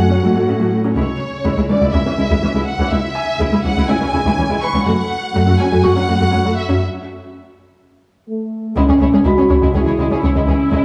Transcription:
Already playing: F#2 F#5 G#5 C#6
0.11 F#3 C#4
0.23 G#2 F#3 A3 F#4
0.35 A3 F#4
0.48 A2 F#3 A3 C#4
0.60 F#3 A3 F#4
0.84 F#3 C#4
0.96 C#2 C#3 G#3 E4 C#5
1.45 C#2 C#3 G#3 E4
1.57 C#2 G#3 E4
1.69 C#2 E3 G#3 C#4 D5
1.81 C#2 C#3 G#3 E4
1.93 C#2 G#3 C#4 E4 E5
2.06 C#2 E3 G#3 C#4
2.18 C#2 C#3 G#3 E4
2.30 C#2 E3 G#3 E4
2.42 C#2 E3 C#4
2.55 C#2 C#3 G#3 E4
2.66 F#5
2.79 C#2 E3 G#3 C#4
2.91 C#2 C#3 G#3 E4 E5
3.15 G#5
3.40 C#2 C#3 G#3 E4
3.53 C#2 G#3 E4
3.65 C#2 E3 G#3 C#4 F#5
3.77 C#2 C#3 G#3 E4
3.89 C#2 G#3 C#4 E4 G#5
4.01 C#2 E3 G#3 C#4
4.13 C#2 C#3 G#3 E4
4.25 C#2 E3 G#3 E4
4.38 C#2 E3 C#4
4.49 C#2 C#3 G#3 E4
4.62 B4 B5 C#6
4.74 C#2 E3 G#3 C#4
4.86 F#2 F#3 A3 F#4 F#5
5.35 F#2 F#3 A3 F#4
5.48 F#2 A3 C#4 F#4
5.60 F#2 F#3 C#4 G#5
5.72 F#2 F#3 A3 F#4
5.84 F#2 A3 F#4 F#5 C#6
5.96 F#2 F#3 C#4
6.08 F#2 F#3 A3 F#4
6.21 F#2 A3 F#4
6.33 F#2 F#3 A3 C#4
6.45 F#2 F#3 A3 F#4
6.57 E5
6.69 F#2 F#3 C#4
8.28 A3
8.77 C#2 C#3 G#3 C#4 E4
8.89 C#2 C#4 G#4
9.01 C#2 G#3 E4 C#5
9.14 C#2 G#3 C#4 G#4
9.25 C#2 C#3 G#3 E4 F#4 B5
9.38 C#2 C#4 G#4
9.50 C#2 C#4 E4 C#5
9.62 C#2 C#3 G#3 E4
9.74 C#2 G#3 C#4 E4 G#4
9.86 C#2 E3 E4 C#5
9.99 C#2 C#3 G#3 E4
10.11 C#2 C#4 G#4
10.23 C#2 G#3 C#4 E4 C#5
10.35 C#2 C#3 G#3 E4
10.47 C#2 E3 C#4 G#4
10.72 C#2 C#3 G#3 C#4 E4

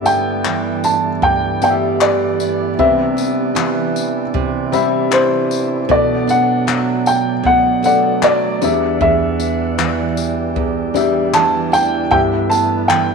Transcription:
Already playing: G2 D3 G3 A3 B3 E4 G4 D5 E5
0.06 B3 G5, tambourine
0.45 E3, clap
0.84 A5, tambourine
1.22 G2 G5, kick
1.62 G3 B3 G4 D5 G5, tambourine
1.70 E5
2.00 E3 D5, clap
2.40 B3, tambourine
2.79 C3 C4 D4 B4 E5, kick
3.17 B3, tambourine
3.55 E3, clap
3.96 tambourine
4.34 C3, kick
4.72 G3 C4 E5 B5, tambourine
5.11 E3 C5, clap
5.51 tambourine
5.89 B2 F#3 A3 B3 A4 D5, kick
6.27 D4 F#5, tambourine
6.67 F#3, clap
7.06 G5, tambourine
7.44 B2 F#5, kick
7.83 A3 B3 A4 F#5, tambourine
7.87 D5
8.22 F#3 D5, clap
8.61 E2 E3 G3 D4 G4 D5 E5 F#5, tambourine
9.01 E2 E5, kick
9.40 D4, tambourine
9.78 E3, clap
10.17 G4, tambourine
10.56 E2, kick
10.94 G3 D4 G4 E5, tambourine
11.33 E3 A5, clap
11.72 D4 G5, tambourine
12.11 G2 G3 A3 B3 E4 G4 B4 E5 G5, kick
12.50 B3 A5, tambourine
12.88 E3 G5, clap

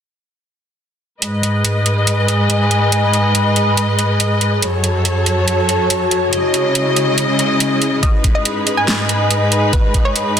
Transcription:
1.22 G#2 G#3 G#4 B4 D#5, closed hi-hat
1.39 D#5
1.43 closed hi-hat
1.65 closed hi-hat
1.77 G#5
1.86 closed hi-hat
2.07 closed hi-hat
2.17 B5
2.28 closed hi-hat
2.50 closed hi-hat
2.71 closed hi-hat
2.92 closed hi-hat
3.13 closed hi-hat
3.35 closed hi-hat
3.56 closed hi-hat
3.77 closed hi-hat
3.99 closed hi-hat
4.20 closed hi-hat
4.41 closed hi-hat
4.62 F#2 F#3 F#4 A4 C#5, closed hi-hat
4.79 C#5
4.84 closed hi-hat
4.91 A5
5.05 closed hi-hat
5.26 closed hi-hat
5.48 closed hi-hat
5.69 closed hi-hat
5.90 closed hi-hat
6.11 closed hi-hat
6.32 C#3 G#3 C#4 E4 D#5, closed hi-hat
6.54 closed hi-hat
6.69 G#4
6.75 closed hi-hat
6.96 closed hi-hat
7.06 E4
7.18 closed hi-hat
7.39 closed hi-hat
7.60 closed hi-hat
7.82 closed hi-hat
8.03 G#2 D#4 B4 D#5, kick, closed hi-hat
8.21 D#5, kick, closed hi-hat
8.35 D#5
8.45 closed hi-hat
8.56 G#5
8.67 closed hi-hat
8.77 G#5
8.87 B5, snare, closed hi-hat
9.09 closed hi-hat
9.30 closed hi-hat
9.52 closed hi-hat
9.73 B4, kick, closed hi-hat
9.94 kick, closed hi-hat
10.05 C#5
10.16 closed hi-hat

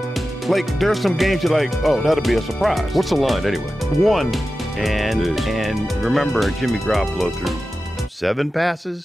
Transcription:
Already playing: B4 D5 F#5 D6
0.03 B2 B3 D4 F#4 B4, closed hi-hat
0.16 B1, kick, snare, closed hi-hat
0.29 closed hi-hat
0.42 B2 B3 D4 F#4 B4, snare, closed hi-hat
0.55 B2, closed hi-hat
0.67 B1 F#4, kick, closed hi-hat
0.81 closed hi-hat
0.94 B2, closed hi-hat
1.07 B2, closed hi-hat
1.19 B1 D5, kick, snare, closed hi-hat
1.33 closed hi-hat
1.47 B2, closed hi-hat
1.60 B2, closed hi-hat
1.71 D2 D3 A3 D4 F#4 A4 B4, kick, closed hi-hat
1.86 closed hi-hat
1.97 D1 A4
2.12 D1 D3 A3 D4 F#4 A4, closed hi-hat
2.25 D2, kick, snare, closed hi-hat
2.38 closed hi-hat
2.51 D1 D3 A3 D4 F#4 A4, closed hi-hat
2.64 D1, closed hi-hat
2.75 D2 F#4, kick, closed hi-hat
2.90 closed hi-hat
3.03 D1, closed hi-hat
3.16 D1, closed hi-hat
3.27 D2 D5, kick, snare, closed hi-hat
3.42 closed hi-hat
3.55 D1, closed hi-hat
3.68 D1, closed hi-hat
3.80 D2 D3 B3 D4 G4 B4 G5 B5 D6, kick, closed hi-hat
3.94 closed hi-hat
4.06 D1 A4
4.20 D1 D3 B3 D4 G4 B4, closed hi-hat
4.33 D2, kick, snare, closed hi-hat
4.47 closed hi-hat
4.60 D1 D3 B3 D4 G4 B4, snare, closed hi-hat
4.73 D1, closed hi-hat
4.84 D2 G4, kick, closed hi-hat
4.99 closed hi-hat
5.12 D1, kick, closed hi-hat
5.25 D1, closed hi-hat
5.36 D2 D5, kick, snare, closed hi-hat
5.51 closed hi-hat
5.64 D1, closed hi-hat
5.77 D1, closed hi-hat
5.88 E2 E3 B3 E4 G4 B4 E5 E6, kick, closed hi-hat
6.03 closed hi-hat
6.14 E1 B4
6.29 E1 E3 B3 E4 G4 B4, closed hi-hat
6.42 E2, kick, snare, closed hi-hat
6.55 closed hi-hat
6.68 E1 E3 G3 E4 G4, closed hi-hat
6.81 E1, closed hi-hat
6.93 E2 G4, kick, closed hi-hat
7.07 closed hi-hat
7.20 E1, closed hi-hat
7.33 E1, closed hi-hat
7.45 E2 C5, kick, snare, closed hi-hat
7.60 closed hi-hat
7.72 E1, closed hi-hat
7.86 E1, closed hi-hat
7.97 B1 B2 B3 D4 F#4 B4 D5 F#5 D6, kick, closed hi-hat

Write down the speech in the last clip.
Like there's some games you're like, oh, that'll be a surprise. What's the line anyway? One. And and remember Jimmy Garoppolo threw seven passes.